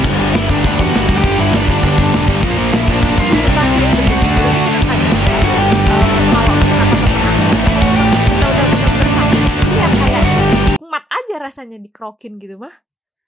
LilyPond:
<<
  \new Staff \with { instrumentName = "Lead electric guitar" } { \time 4/4 \key d \mixolydian \tempo 4 = 200 r4 <e' e''>8 <d' d''>4 <fis' fis''>4~ <fis' fis''>16 <g' g''>16~ | <g' g''>8 <e' e''>8 <d' d''>8 <d' d''>2 r8 | r4 <e' e''>8 <d' d''>4 <f' f''>8 <e' e''>8 <d' d''>8 | <c' c''>8 <e' e''>4 <fis' fis''>2 r8 |
\key a \mixolydian r4. <e' e''>8 <fis' fis''>8 <g' g''>4. | <e' e''>8 <d' d''>2. r8 | r4. <e' e''>8 <fis' fis''>8 <g' g''>4. | <e' e''>8 <d' d''>2. r8 |
r4. <e' e''>8 <fis' fis''>8 <g' g''>4. | }
  \new Staff \with { instrumentName = "Distorted electric guitar" } { \clef bass \time 4/4 \key d \mixolydian <g, d g>8 <g, d g>8 <g, d g>8 <g, d g>8 <g, d g>8 <g, d g>8 <g, d g>8 <g, d g>8 | <g, d g>8 <g, d g>8 <g, d g>8 <g, d g>8 <g, d g>8 <g, d g>8 <g, d g>8 <g, d g>8 | <bes, f bes>8 <bes, f bes>8 <bes, f bes>8 <bes, f bes>8 <bes, f bes>8 <bes, f bes>8 <bes, f bes>8 <c g c'>8 | <c g c'>8 <c g c'>8 <c g c'>8 <c g c'>8 <d a d'>8 <d a d'>8 <d a d'>8 <d a d'>8 |
\key a \mixolydian <g, d g>4 <g, d g>8 <g, d g>8 <g, d g>4 <g, d g>8 <g, d g>8 | <g, d g>4 <g, d g>8 <g, d g>8 <g, d g>4 <g, d g>8 <a, e a>8 | <a, e a>4 <a, e a>8 <a, e a>8 <a, e a>4 <a, e a>8 <a, e a>8 | <d a d'>4 <d a d'>8 <d a d'>8 <d a d'>4 <d a d'>8 <d a d'>8 |
<g, d g>4 <g, d g>8 <g, d g>8 <g, d g>4 <g, d g>8 <g, d g>8 | }
  \new Staff \with { instrumentName = "Overdriven electric guitar" } { \clef bass \time 4/4 \key d \mixolydian <g, d g>8 <g, d g>8 <g, d g>8 <g, d g>8 <g, d g>8 <g, d g>8 <g, d g>8 <g, d g>8 | <g, d g>8 <g, d g>8 <g, d g>8 <g, d g>8 <g, d g>8 <g, d g>8 <g, d g>8 <g, d g>8 | <bes, f bes>8 <bes, f bes>8 <bes, f bes>8 <bes, f bes>8 <bes, f bes>8 <bes, f bes>8 <bes, f bes>8 <c g c'>8 | <c g c'>8 <c g c'>8 <c g c'>8 <c g c'>8 <d a d'>8 <d a d'>8 <d a d'>8 <d a d'>8 |
\key a \mixolydian <g, d g>4 <g, d g>8 <g, d g>8 <g, d g>4 <g, d g>8 <g, d g>8 | <g, d g>4 <g, d g>8 <g, d g>8 <g, d g>4 <g, d g>8 <a, e a>8 | <a, e a>4 <a, e a>8 <a, e a>8 <a, e a>4 <a, e a>8 <a, e a>8 | <d a d'>4 <d a d'>8 <d a d'>8 <d a d'>4 <d a d'>8 <d a d'>8 |
<g, d g>4 <g, d g>8 <g, d g>8 <g, d g>4 <g, d g>8 <g, d g>8 | }
  \new Staff \with { instrumentName = "Overdriven electric guitar" } { \clef bass \time 4/4 \key d \mixolydian <g, d g>2 <g, d g>2 | <g, d g>2 <g, d g>2 | <bes, f bes>2 <bes, f bes>4. <c g c'>8~ | <c g c'>4. <c g c'>8 <d a d'>2 |
\key a \mixolydian <g, d g>4. <g, d g>2~ <g, d g>8 | <g, d g>4. <g, d g>2 <a, e a>8~ | <a, e a>4 <a, e a>2~ <a, e a>8 r8 | <d a d'>4. <d a d'>2~ <d a d'>8 |
<g, d g>4. <g, d g>2~ <g, d g>8 | }
  \new Staff \with { instrumentName = "Picked electric bass" } { \clef bass \time 4/4 \key d \mixolydian g,,8 g,,8 g,,8 g,,8 d,8 e,8 g,,8 d,8 | g,,8 g,,8 g,,8 g,,8 g,,8 g,,8 e,,8 g,,8 | bes,,8 bes,,8 bes,,8 bes,,8 f,,8 g,8 bes,,8 c,8 | c,8 c,8 c,8 c,8 d,8 d,8 r4 |
\key a \mixolydian g,,8 e,8 g,,8 g,,8 g,,8 g,,8 g,,8 d,8 | g,,8 g,,8 g,,8 g,,8 g,,8 g,,8 aes,,8 a,,8 | a,,8 g,8 a,,8 a,,8 a,,8 a,,8 a,,8 e,,8 | a,,8 a,,8 a,,8 a,,8 a,,8 a,,8 a,,8 d,8 |
g,,8 e,8 g,,8 g,,8 g,,8 g,,8 g,,8 d,8 | }
  \new DrumStaff \with { instrumentName = "Drums" } \drummode { \time 4/4 <cymc bd>4 <hho sn>8 bd8 <hho bd>8 bd8 <hho sn>8 bd8 | <hho bd>4 <hho sn>8 bd8 <hho bd>8 bd8 <hho sn>8 bd8 | <hho bd>4 <hho sn>8 bd8 <hho bd>8 bd8 <hho sn>8 <cymc bd>8 | r4 <hho sn>8 bd8 <hho bd>8 bd8 r4 |
<cymc bd>4 <cymc sn>8 bd8 <cymc bd>4 <cymc sn>8 bd8 | <cymc bd>4 <cymc sn>8 bd8 <cymc bd>4 <cymc sn>8 bd8 | cymc4 <cymc sn>8 bd8 <cymc bd>4 <cymc sn>8 bd8 | <cymc bd>4 <cymc sn>8 bd8 <cymc bd>4 <cymc sn>8 bd8 |
<cymc bd>4 <cymc sn>8 bd8 <cymc bd>4 <cymc sn>8 bd8 | }
>>